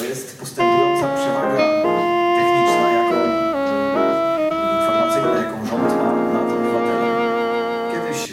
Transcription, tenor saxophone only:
0.60 F4
1.02 C#4
1.58 D#4
1.85 F4
3.11 E4
3.54 C#4
3.96 E4
4.37 D#4
4.51 E4
5.77 A#3

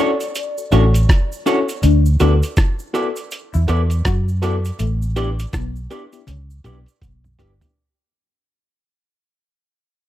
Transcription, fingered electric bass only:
0.73 A1
1.84 D2
2.21 D2
3.55 E2
3.69 E2
4.06 F#2
4.80 A1
5.54 B1
6.28 C#2
6.65 B1
7.02 B1
7.40 G1

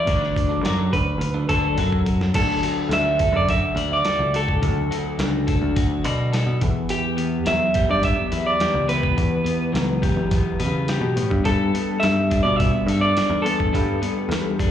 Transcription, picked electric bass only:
0.06 D2
0.63 F#2
0.93 D2
1.18 D2
1.49 D2
1.77 F#2
2.34 D2
2.89 D2
3.32 F#2
3.75 D2
4.19 C#2
4.62 D2
5.19 C#2
5.62 D2
6.05 B2
6.46 B2
6.62 E2
7.47 E2
7.90 G2
8.32 E2
8.74 C#2
9.17 E2
9.73 C#2
10.16 E2
10.60 C#3
11.01 B2
11.16 A2
11.30 G2
11.45 G2
12.03 G2
12.44 B2
12.87 G2
13.30 E2
13.74 G2
14.29 E2

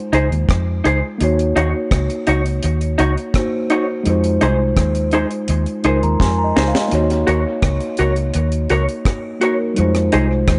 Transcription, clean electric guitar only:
0.13 D#4 G#4 C5
0.84 D#4 G#4 C5
1.56 D#4 F#4 C#5
2.27 D#4 F#4 C#5
2.98 D#4 F#4 C#5
3.70 D#4 F#4 C#5
4.41 D#4 G#4 C5
5.13 D#4 G#4 C5
5.85 D#4 G#4 C5
6.56 D#4 G#4 C5
7.27 F#4 A#4 C#5
7.99 F#4 A#4 C#5
8.70 F#4 A#4 C#5
9.41 F#4 A#4 C#5
10.13 D#4 G#4 C5

